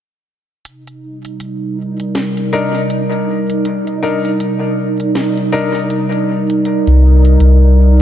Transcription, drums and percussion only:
0.65 closed hi-hat
0.87 closed hi-hat
1.25 closed hi-hat
1.40 closed hi-hat
2.00 closed hi-hat
2.15 snare, closed hi-hat
2.37 closed hi-hat
2.75 closed hi-hat
2.90 closed hi-hat
3.12 closed hi-hat
3.50 closed hi-hat
3.65 closed hi-hat
3.87 closed hi-hat
4.25 closed hi-hat
4.40 closed hi-hat
5.00 closed hi-hat
5.15 snare, closed hi-hat
5.37 closed hi-hat
5.75 closed hi-hat
5.90 closed hi-hat
6.12 closed hi-hat
6.50 closed hi-hat
6.65 closed hi-hat
6.87 closed hi-hat
7.25 closed hi-hat
7.40 closed hi-hat

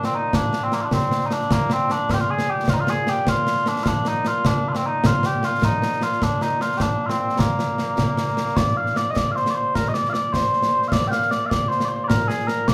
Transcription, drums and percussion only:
0.04 snare
0.33 concert bass drum, snare
0.53 snare
0.72 snare
0.91 concert bass drum, snare
1.11 snare
1.21 snare
1.31 snare
1.41 snare
1.51 concert bass drum, snare
1.70 snare
1.90 snare
2.09 concert bass drum, snare
2.39 snare
2.68 concert bass drum, snare
2.87 snare
3.07 snare
3.27 concert bass drum, snare
3.47 snare
3.57 snare
3.66 snare
3.76 snare
3.86 concert bass drum, snare
4.05 snare
4.25 snare
4.45 concert bass drum, snare
4.75 snare
5.04 concert bass drum, snare
5.23 snare
5.43 snare
5.62 concert bass drum, snare
5.82 snare
5.92 snare
6.02 snare
6.12 snare
6.22 concert bass drum, snare
6.41 snare
6.61 snare
6.80 concert bass drum, snare
7.10 snare
7.29 snare
7.39 concert bass drum, snare
7.59 snare
7.78 snare
7.98 concert bass drum, snare
8.17 snare
8.28 snare
8.37 snare
8.48 snare
8.57 concert bass drum, snare
8.67 snare
8.86 snare
8.96 snare
9.16 concert bass drum, snare
9.36 snare
9.46 snare
9.75 concert bass drum, snare
9.85 snare
9.94 snare
10.05 snare
10.14 snare
10.34 concert bass drum, snare
10.53 snare
10.62 snare
10.82 snare
10.92 concert bass drum, snare
11.02 snare
11.12 snare
11.22 snare
11.31 snare
11.51 concert bass drum, snare
11.71 snare
11.80 snare
12.10 concert bass drum, snare
12.20 snare
12.30 snare
12.39 snare
12.48 snare
12.68 concert bass drum, snare

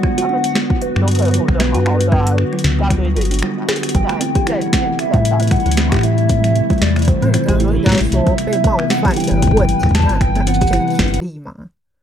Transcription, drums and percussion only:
0.03 finger snap, kick
0.18 closed hi-hat
0.44 closed hi-hat
0.55 snare
0.70 kick
0.82 closed hi-hat
0.96 finger snap
1.08 closed hi-hat
1.11 closed hi-hat
1.15 closed hi-hat
1.19 closed hi-hat
1.22 closed hi-hat
1.25 closed hi-hat
1.28 closed hi-hat
1.31 closed hi-hat
1.34 closed hi-hat
1.48 finger snap, kick
1.60 snare
1.75 closed hi-hat
1.86 finger snap
2.01 closed hi-hat
2.12 kick
2.27 closed hi-hat
2.38 finger snap
2.59 closed hi-hat
2.64 snare
2.90 finger snap, kick, closed hi-hat
3.16 closed hi-hat
3.21 closed hi-hat
3.25 closed hi-hat
3.31 closed hi-hat
3.34 closed hi-hat
3.39 finger snap, closed hi-hat
3.69 snare, closed hi-hat
3.76 closed hi-hat
3.83 finger snap, closed hi-hat
3.89 closed hi-hat
3.95 kick, closed hi-hat
4.09 finger snap, closed hi-hat
4.21 closed hi-hat
4.35 kick, closed hi-hat
4.47 finger snap, closed hi-hat
4.61 closed hi-hat
4.73 kick, snare, closed hi-hat
4.99 finger snap, closed hi-hat
5.14 kick, closed hi-hat
5.25 closed hi-hat
5.40 closed hi-hat
5.43 closed hi-hat
5.47 finger snap, closed hi-hat
5.51 kick, closed hi-hat
5.56 closed hi-hat
5.60 closed hi-hat
5.66 closed hi-hat
5.71 closed hi-hat
5.77 snare, shaker
5.92 finger snap, kick, closed hi-hat
5.94 finger snap
5.96 finger snap
5.99 finger snap
6.01 finger snap, closed hi-hat
6.18 closed hi-hat
6.29 kick, closed hi-hat, shaker
6.44 finger snap, closed hi-hat
6.56 closed hi-hat
6.70 kick, closed hi-hat
6.73 closed hi-hat
6.78 snare, closed hi-hat
6.82 closed hi-hat
6.90 closed hi-hat
6.96 finger snap, closed hi-hat
6.99 closed hi-hat
7.02 closed hi-hat
7.05 kick, closed hi-hat
7.08 closed hi-hat
7.22 closed hi-hat
7.34 finger snap, closed hi-hat
7.48 kick, closed hi-hat
7.60 closed hi-hat
7.86 finger snap, kick, snare
7.89 snare
7.92 snare
7.95 snare
7.98 snare, closed hi-hat
8.12 closed hi-hat
8.27 kick, closed hi-hat
8.38 finger snap, closed hi-hat
8.53 closed hi-hat
8.64 kick, closed hi-hat
8.79 finger snap
8.90 snare, closed hi-hat
9.05 kick, closed hi-hat
9.08 closed hi-hat
9.11 closed hi-hat
9.14 closed hi-hat
9.16 closed hi-hat
9.20 closed hi-hat
9.24 closed hi-hat
9.27 closed hi-hat
9.31 closed hi-hat
9.42 kick, closed hi-hat
9.47 kick
9.51 kick
9.57 kick, closed hi-hat
9.60 kick
9.65 kick, closed hi-hat
9.83 finger snap, kick, closed hi-hat
9.86 kick, closed hi-hat
9.91 kick
9.95 kick, snare, closed hi-hat
10.00 kick, closed hi-hat
10.03 kick
10.09 closed hi-hat
10.21 finger snap, kick, closed hi-hat
10.35 closed hi-hat
10.47 closed hi-hat, shaker
10.54 shaker
10.61 kick, closed hi-hat, shaker
10.67 shaker
10.73 finger snap, closed hi-hat
10.88 closed hi-hat
10.90 closed hi-hat
10.95 kick, snare, closed hi-hat
11.04 closed hi-hat
11.08 closed hi-hat
11.14 closed hi-hat

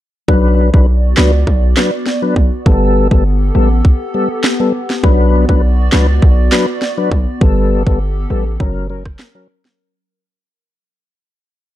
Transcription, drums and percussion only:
0.28 kick
0.74 kick
1.17 snare, clap
1.47 kick
1.77 snare, clap
2.06 snare
2.36 kick
2.66 kick
3.11 kick
3.85 kick
4.44 snare, clap
4.90 snare
5.04 kick
5.49 kick
5.92 snare, clap
6.22 kick
6.52 snare, clap
6.82 snare
7.12 kick
7.41 kick
7.87 kick
8.60 kick
9.05 kick, cross-stick
9.19 snare, clap
9.65 snare

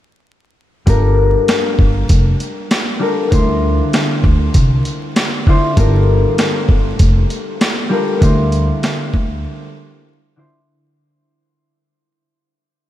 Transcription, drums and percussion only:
0.87 kick, closed hi-hat
1.48 snare, closed hi-hat
1.79 kick
2.09 kick, closed hi-hat
2.40 closed hi-hat
2.71 snare, closed hi-hat
3.32 kick, closed hi-hat
3.93 snare, closed hi-hat
4.24 kick
4.54 kick, closed hi-hat
4.85 closed hi-hat
5.16 snare, closed hi-hat
5.47 kick
5.77 kick, closed hi-hat
6.38 snare, closed hi-hat
6.69 kick
6.99 kick, closed hi-hat
7.30 closed hi-hat
7.61 snare, closed hi-hat
8.22 kick, closed hi-hat
8.52 closed hi-hat
8.83 snare, closed hi-hat
9.14 kick

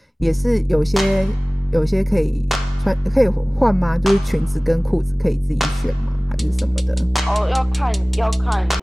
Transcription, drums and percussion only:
0.97 clap
2.52 clap
4.07 clap
5.62 clap
6.39 closed hi-hat
6.59 closed hi-hat
6.78 closed hi-hat
6.97 closed hi-hat
7.17 clap, closed hi-hat
7.36 closed hi-hat
7.55 closed hi-hat
7.75 closed hi-hat
7.94 closed hi-hat
8.13 closed hi-hat
8.33 closed hi-hat
8.52 closed hi-hat
8.71 clap, closed hi-hat

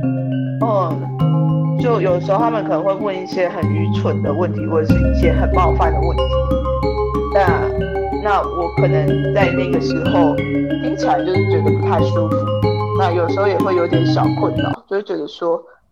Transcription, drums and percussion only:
0.19 kendang slap
0.61 kendang slap, kendang high
0.91 kendang high
1.06 kendang slap
1.20 kendang low
1.35 kendang slap
1.50 kendang slap, kendang low
1.79 kendang slap, kendang high, kendang low
2.09 kendang high, kendang low
2.25 kendang slap
2.40 kendang high
2.55 kendang slap
3.00 kendang slap, kendang high
3.16 kendang slap
3.32 kendang high
3.47 kendang slap
3.63 kendang slap, kendang high, kendang low
3.78 kendang slap
3.95 kendang slap, kendang low
4.27 kendang slap, kendang low
4.59 kendang slap, kendang low
4.75 kendang slap
4.90 kendang high, kendang low
5.07 kendang slap
5.23 kendang high, kendang low
5.39 kendang slap
5.55 kendang slap
5.70 kendang slap
5.86 kendang slap
6.51 kendang slap, kendang high, kendang low
6.83 kendang slap, kendang low
7.15 kendang slap, kendang high
7.31 kendang slap
7.47 kendang high, kendang low
7.63 kendang slap
7.78 kendang low
7.95 kendang slap
8.12 kendang slap
8.28 kendang slap
8.44 kendang slap
9.08 kendang slap, kendang high, kendang low
9.41 kendang slap, kendang low
9.73 kendang high
9.90 kendang slap
10.05 kendang high, kendang low
10.23 kendang slap
10.38 kendang high, kendang low
10.55 kendang slap
10.71 kendang slap
10.87 kendang slap
11.03 kendang slap
11.68 kendang slap, kendang high, kendang low
11.99 kendang slap, kendang low
12.31 kendang slap, kendang high
12.47 kendang slap
12.62 kendang high, kendang low
12.79 kendang slap
12.95 kendang low
13.12 kendang slap
13.28 kendang slap
13.45 kendang slap
13.60 kendang slap, kendang high
13.77 kendang slap
14.24 kendang slap, kendang high, kendang low
14.56 kendang slap, kendang low

